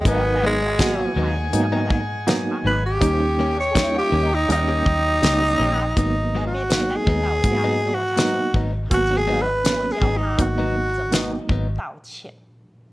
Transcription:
<<
  \new Staff \with { instrumentName = "Horn section" } { \time 4/4 \key gis \minor \tempo 4 = 81 <gis' fis'' gis''>1 | <cis'' dis'' g''>1 | r1 | r1 | }
  \new Staff \with { instrumentName = "Tenor saxophone" } { \time 4/4 \key gis \minor b8 gis4 r2 b'16 g'16~ | g'8. cis''8 g'8 dis'16 dis'2 | \tuplet 3/2 { dis'4 fis'8~ fis'8 gis'4~ gis'4 fis'8~ } fis'8 r8 | \tuplet 3/2 { fis'8 gis'8 b'8~ b'8 gis'8 dis'8 } fis'4. r8 | }
  \new Staff \with { instrumentName = "Reed electric piano" } { \time 4/4 \key gis \minor <fis b dis' ais'>8 r8 <fis ais b fis'>8 r8 <fis ais b dis'>8 r8 <fis ais b dis'>8 r8 | <g ais cis' dis'>8 r8 <g ais cis' dis'>8 r8 <g ais cis' dis'>8 r8 <g ais cis' dis'>8 r8 | <fis ais b dis'>8 r8 <fis ais b dis'>8 r8 <fis ais b fis'>8 r8 <fis ais b dis'>8 r8 | <fis ais b fis'>8 r8 <fis ais b cis'>8 r8 <fis ais b dis'>8 r8 <fis ais b dis'>8 r8 | }
  \new Staff \with { instrumentName = "Clean electric guitar" } { \time 4/4 \key gis \minor <gis, fis b dis'>16 r16 <gis, fis b dis'>16 r8. <gis, fis b dis'>16 r8 <gis, fis b dis'>16 r8 <gis, fis b dis'>16 r16 <gis, fis b dis'>16 r16 | <dis ais cis' g'>16 r16 <dis ais cis' g'>16 r8. <dis ais cis' g'>16 r8 <dis ais cis' g'>16 r8 <dis ais cis' g'>16 r16 <dis ais cis' g'>16 r16 | <gis, fis b dis'>16 r16 <gis, fis b dis'>16 r8. <gis, fis b dis'>16 r8 <gis, fis b dis'>16 r8 <gis, fis b dis'>16 r16 <gis, fis b dis'>16 r16 | r8 <gis, fis b dis'>16 r8. <gis, fis b dis'>16 r8 <gis, fis b dis'>16 r8 <gis, fis b dis'>16 r16 <gis, fis b dis'>16 r16 | }
  \new Staff \with { instrumentName = "Fingered electric bass" } { \clef bass \time 4/4 \key gis \minor gis,,4. dis,8 gis,4. gis,,8 | dis,4. dis,8 dis,8 dis,8 cis,8 ais,,8 | gis,,4. dis,8 gis,4. gis,,8 | gis,,4. gis,,8 gis,,4. gis,,8 | }
  \new DrumStaff \with { instrumentName = "Drums" } \drummode { \time 4/4 <hh bd>4 <hh bd sn>4 hh8 bd8 <hh sn>4 | <hh bd>4 <hh bd sn>4 hh8 bd8 <hh sn>4 | <hh bd>4 <hh sn>8 bd8 <hh bd>4 <hh sn>8 bd8 | <hh bd>4 <hh sn>8 bd8 <hh bd>4 <hh sn>8 bd8 | }
>>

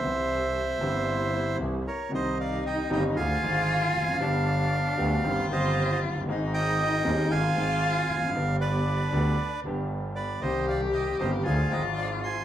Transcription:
<<
  \new Staff \with { instrumentName = "Bandoneon" } { \time 4/4 \key c \phrygian \tempo 4 = 116 << { e''2. r8 des''8 | \key c \minor ees''8 f''8 g''8 g''8 aes''2 | r2 r8 ees''4 r8 | r8 g''4. aes''2 |
r8 d''2 r4 d''8 | ees''8 f''8 g''8 ees''8 aes''8 g''8 f''8 c'''8 | } \\ { c''2. r8 bes'8 | c''8 d''8 ees''8 ees''8 f''2~ | f''2~ f''8 c''4 r8 | r8 ees''4. f''2~ |
f''8 b'2 r4 b'8 | c''8 d''8 ees''8 c''8 f''8 ees''8 d''8 aes''8 | } >> }
  \new Staff \with { instrumentName = "Cello" } { \time 4/4 \key c \phrygian c'4 c'4 e'4. r8 | \key c \minor ees'2 f'2 | d'2 f'2 | ees'2 f'2 |
d'2.~ d'8 r8 | g'2 f'2 | }
  \new Staff \with { instrumentName = "Grand piano" } { \clef bass \time 4/4 \key c \phrygian << { <c, c e g e'>4. <g,, g, c e g e'>4. <c, c e g e'>8 r8 | \key c \minor <c, c ees g ees'>4. <g,, g, c ees g ees'>8 <d, d f aes f'>8 <aes,, aes, d f aes f'>4. | <g,, g, d g b g'>4. <d, d g b g'>8 <g,, g, ees g c' g'>8 <g,, g, ees g c' g'>4. | <aes,, aes, ees aes c' aes'>4. <ees,, ees, ees aes c' aes'>8 <aes,, aes, ees aes c' f'>8 <aes,, aes, ees aes c' f'>4. |
<g,, g, d g b g'>4. <d, d g b g'>8 r8 <g,, g, d g b g'>4. | <c, c ees g c' g'>4. <g,, g, ees g c' g'>8 <d, d f aes d' aes'>8 <aes,, aes, f aes d' aes'>4. | } \\ { r1 | r2. r8 r32 e,32 f,32 fis,32 | r2. r8 r32 f,,32 fis,,32 g,,32 | r2. r8 r32 e,32 f,32 fis,32 |
r1 | r1 | } >> }
  \new Staff \with { instrumentName = "Double bass" } { \clef bass \time 4/4 \key c \phrygian c,4. g,,4. c,8 r8 | \key c \minor c,4. g,,8 d,8 aes,,4 f,,8 | g,,4. d,8 g,,8 g,,4 fis,,8 | aes,,4. ees,8 aes,,8 aes,,4 f,,8 |
g,,4. d,8 r8 g,,4. | c,4. g,,8 d,8 aes,,4. | }
>>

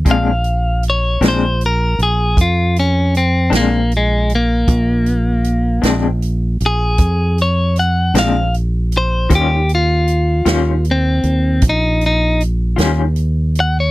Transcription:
<<
  \new Staff \with { instrumentName = "Clean electric guitar" } { \time 12/8 \key bes \dorian \tempo 4. = 52 f''4 des''8 c''8 bes'8 aes'8 f'8 des'8 c'8 bes8 aes8 bes8~ | bes4. r4 aes'4 des''8 ges''8 f''8 r8 c''8 | g'8 f'4. c'4 ees'8 ees'8 r4. ges''16 des''16 | }
  \new Staff \with { instrumentName = "Clean electric guitar" } { \time 12/8 \key bes \dorian <bes, aes c' d'>8 r4 <bes, aes c' d'>8 r2 r8 <bes, aes c' d'>8 r4 | r4. <bes, aes c' d'>8 r2 r8 <bes, aes c' d'>8 r4 | <ees g des' f'>8 r4 <ees g des' f'>8 r2 r8 <ees g des' f'>8 r4 | }
  \new Staff \with { instrumentName = "Fingered electric bass" } { \clef bass \time 12/8 \key bes \dorian bes,,4. bes,,4 bes,,8 f,4. bes,,4. | bes,,4. bes,,4 bes,,8 f,4. bes,,4. | ees,4. ees,4 ees,8 bes,,4. ees,4. | }
  \new DrumStaff \with { instrumentName = "Drums" } \drummode { \time 12/8 <hh bd>8 hh8 hh8 <hh sn>8 hh8 hh8 <hh bd>8 hh8 hh8 <hh sn>8 hh8 hh8 | <hh bd>8 hh8 hh8 <hh sn>8 hh8 hh8 <hh bd>8 hh8 hh8 <hh sn>8 hh8 hh8 | <hh bd>8 hh8 hh8 <hh sn>8 hh8 hh8 <hh bd>8 hh8 hh8 <hh sn>8 hh8 hh8 | }
>>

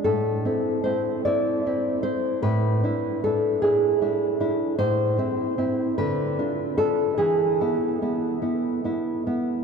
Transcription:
\new Staff \with { instrumentName = "Nylon-string guitar" } { \time 6/8 \key a \minor \tempo 4. = 50 << { a'4 c''8 d''4 c''8 | b'4 a'8 gis'4. | c''4. b'4 a'8 | gis'2~ gis'8 r8 | } \\ { a,8 <c' e'>8 <c' e'>8 <c' e'>8 <c' e'>8 <c' e'>8 | a,8 <d' e'>8 <d' e'>8 <d' e'>8 <d' e'>8 <d' e'>8 | a,8 <c' e'>8 <c' e'>8 d8 <d' f'>8 <d' f'>8 | e8 <b e'>8 <b e'>8 <b e'>8 <b e'>8 <b e'>8 | } >> }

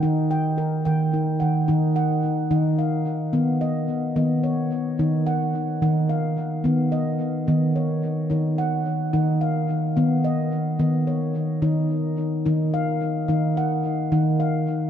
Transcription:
<<
  \new Staff \with { instrumentName = "Handpan" } { \time 6/8 \key ees \minor \tempo 4. = 72 << { ges''8 g''4 g''4 ges''8~ | ges''8 ges''4. f''4~ | f''8 dis''4. des''4~ | des''8 ges''4. f''4~ |
f''8 dis''4. des''4~ | des''8 ges''4. f''4~ | f''8 dis''4. des''4~ | des''8 r4. f''4~ |
f''8 ges''4. f''4 | } \\ { ees'4 bes'4 ees'4 | ees'4 r8 ees'4 r8 | b4 r8 b4 r8 | ees'4 r8 ees'4 r8 |
b4 r8 b4 r8 | ees'4 r8 ees'4 r8 | b4 r8 b4 r8 | ees'4 r8 ees'4 r8 |
ees'4 r8 ees'4 r8 | } >> }
  \new Staff \with { instrumentName = "Handpan" } { \clef bass \time 6/8 \key ees \minor ees4. ees4 ees8 | ees4. ees4. | dis4. dis4. | ees4. ees4. |
dis4. dis4. | ees4. ees4. | dis4. dis4. | ees4. ees4. |
ees4. ees4. | }
>>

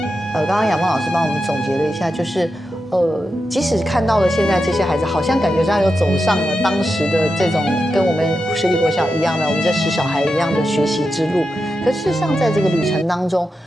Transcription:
<<
  \new Staff \with { instrumentName = "Violin" } { \time 3/4 \key e \major \tempo 4 = 56 gis''2 r4 | r8 cis''8 b'4 dis''4 | e''8 fis''16 gis''16 fis''4 e''4~ | e''16 cis''16 a'8 gis'4 c''16 cis''16 e''16 dis''16 | }
  \new Staff \with { instrumentName = "Nylon-string guitar" } { \time 3/4 \key e \major gis,16 b'16 e'16 b16 gis16 b'16 e'16 b8 b'16 e'16 b16 | e,16 b,16 gis16 e'16 gis'16 e'16 gis16 e'16 fis,16 fis16 a16 b16 | gis,16 e16 gis16 b16 gis'16 b'16 gis'16 b'16 gis'16 b16 gis16 e16 | cis16 cis'16 gis16 e'16 gis'16 e'16 gis16 e'16 dis16 dis'16 gis16 fis'16 | }
>>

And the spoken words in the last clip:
呃，刚刚杨梦老师帮我们总结了一下，就是，呃，即使看到了现在这些孩子，好像感觉上又走上了当时的这种跟我们实力国小一样的，我们这十小孩一样的学习之路。可事实上，在这个旅程当中，